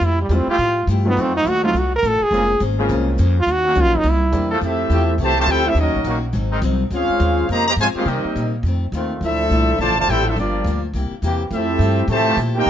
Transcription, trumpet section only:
4.64 C4 G4 A4 E5
5.23 G4 C5 E5 A5
5.40 G4 C5 E5 A5
5.51 E4 A4 C5 G5
5.69 C4 G4 A4 E5
5.79 C#4 F#4 A#4 D#5
6.94 C#4 G#4 C5 F5
7.51 G4 C5 D#5 A#5
7.67 G4 C5 D#5 A#5
7.80 F4 C5 C#5 G#5
7.97 C#4 G#4 C5 F5
8.08 C4 G4 A#4 D#5
9.25 D4 A4 C5 E5
9.81 F4 C5 D5 A5
9.99 F4 C5 D5 A5
10.10 E4 A4 C5 G5
10.28 D4 A4 C5 E5
10.40 A#3 F4 G4 D5
11.54 C4 G4 A4 E5
12.11 G4 C5 E5 A5
12.58 D#4 A#4 C5 G5

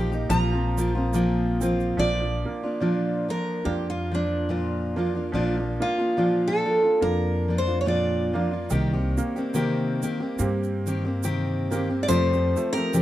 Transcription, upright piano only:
Already playing: F3 A#3 D#4 G4
0.29 F3
1.13 A#3
1.61 C4
1.97 F3
2.45 A#3
2.81 A#3 D4 F4
3.65 A#3 D4 F4
4.96 A#3 D4 F4
5.32 F3
5.80 A#3
6.17 A#3 D4 F4
7.01 A#3 D4 F4
8.34 A#3 D4 F4
8.70 D#3
9.18 A#3
9.55 A#3 C4 G4
10.39 A#3 C4 G4
11.71 A#3 C4 G4
12.08 F3
12.57 A3
12.94 C4 G4

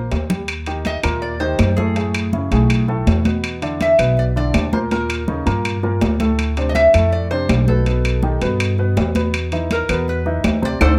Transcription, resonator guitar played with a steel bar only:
Already playing: C5
0.86 D#5
1.22 D5
1.40 C5
1.76 G#4
3.82 E5
4.19 D5
4.37 D5
4.73 C5
4.92 A#4
6.69 D#5
6.75 E5
7.12 D5
7.31 C5
7.68 A4
9.72 A#4
10.09 B4
10.65 D5
10.81 A4 C5 D5

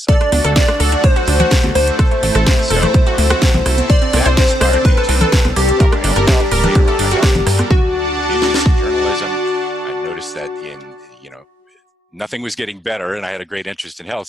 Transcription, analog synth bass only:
0.32 D2
0.45 D2
0.80 D2
1.27 D2
1.64 D2
1.75 D2
2.23 A1
2.35 A1
2.70 E1
3.18 D2
3.54 C2
3.66 C2
4.13 C2
4.26 C2
4.61 C2
5.09 C2
5.45 C2
5.56 C2
6.04 G1
6.16 G1
6.52 D1
6.99 G1
7.35 G1
7.47 G2
7.71 D2

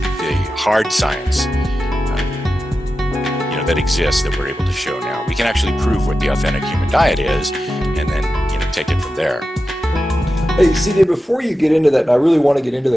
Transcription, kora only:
Already playing: C#4
0.04 F#4
0.19 A4
0.31 E4
0.85 F#4
1.38 F#4
1.65 F#4
1.80 A4
1.92 E4
2.45 F#4
2.99 F#4
3.26 F#4
3.40 A4
3.52 E4
4.06 F#4
4.60 F#4
4.87 F#4
5.02 G#4
5.14 E4
5.67 F#4
6.21 F#4
6.47 F#4
6.62 G#4
6.74 E4
7.28 F#4
7.81 F#4
8.08 F#4
8.23 A4
8.35 E4
8.88 F#4
9.42 F#4
9.69 F#4
9.83 A4
9.95 E4
10.49 F#4

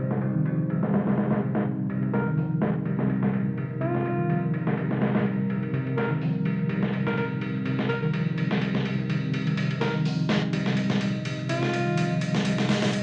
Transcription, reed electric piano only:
Already playing: A#2 C3 D#3 F3 G3
0.11 C3
0.34 D#3
0.46 F3
0.93 G3
1.07 C3
1.31 A#2
1.89 C3
2.02 C3
2.26 D#3
2.37 F3
2.85 G3
2.98 C3
3.22 A#2
3.81 C3
3.94 C3
4.18 D#3
4.29 F3
4.77 G3
4.90 C3
5.14 A#2
5.73 C3
5.86 C3
6.10 D#3
6.21 F3
6.69 G3
6.82 C3
7.06 A#2
7.65 C3
7.78 C3
8.02 D#3
8.14 F3
8.61 G3
8.74 C3
8.98 C3
9.09 D#3
9.46 D#3
9.57 C3
9.71 C3
9.94 D#3
10.05 F3
10.53 G3
10.67 C3
10.90 A#2
11.49 C3
11.62 C3
11.86 D#3
11.97 F3
12.45 G3
12.58 C3
12.82 A#2

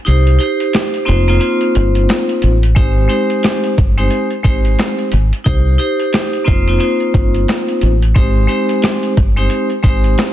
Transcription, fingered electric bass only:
0.07 C2
1.09 F1
1.76 G1
2.43 A1
2.77 G#1
3.78 G1
4.45 G#1
5.13 G#1
5.46 C2
6.48 F1
7.15 G1
7.83 A1
8.16 G#1
9.18 G1
9.84 G#1

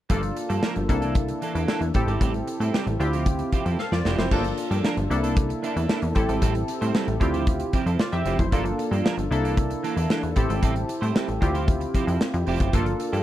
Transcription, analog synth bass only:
0.10 G1
0.50 G2
0.76 G1
0.89 C2
1.55 E2
1.81 E2
1.95 A1
2.07 G#1
2.21 A1
2.60 A2
2.87 A1
3.00 D2
3.66 F2
3.92 F2
4.05 F1
4.18 F#1
4.31 G1
4.71 G2
4.97 G1
5.10 C2
5.76 E2
6.02 E2
6.16 A1
6.29 G#1
6.42 A1
6.82 A2
7.08 A1
7.21 D2
7.86 F2
8.13 F2
8.26 F1
8.39 F#1
8.52 G1
8.91 G2
9.18 G1
9.31 C2
9.96 E2
10.23 E2
10.36 A1
10.50 G#1
10.63 A1
11.02 A2
11.29 A1
11.42 D2
12.07 F2
12.34 F2
12.47 F1
12.60 F#1
12.73 G1
13.13 G2

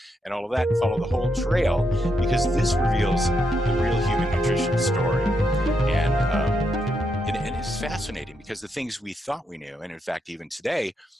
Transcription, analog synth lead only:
0.57 A#4
1.11 C5
1.64 D#5
2.18 F5
2.72 G5
3.44 F5
3.79 G#5
4.33 C5
4.87 A#4
5.40 C5
5.67 D#5
5.93 F5
6.74 G5

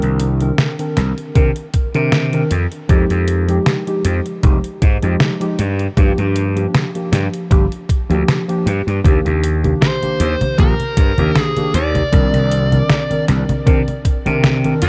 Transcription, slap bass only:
0.03 C2
0.97 C2
1.36 C3
1.95 C3
2.51 F2
2.89 F2
3.10 F2
4.05 F2
4.43 F1
4.82 G#2
5.03 F2
5.59 G2
5.97 G2
6.18 G2
7.12 G2
7.51 G1
8.10 D2
8.66 G2
8.87 G2
9.05 D#2
9.26 D#2
10.20 D#2
10.59 A#1
10.97 G2
11.18 D#2
11.74 D#2
12.13 C2
12.33 C2
13.29 C2
13.67 C3
14.26 C3
14.82 F2

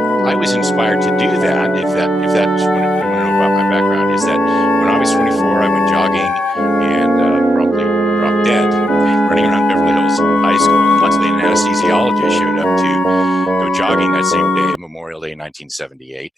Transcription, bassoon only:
Already playing: B2
0.62 C#3
1.83 D3
3.03 G2
4.21 E2
6.56 F2
8.89 E2
9.30 E2
9.74 E2
10.18 E2
10.60 E2
11.01 E2
11.42 F2
11.83 F2
12.22 F2
12.63 F#2
13.05 F#2
13.46 F#2
13.88 E2
14.31 E2

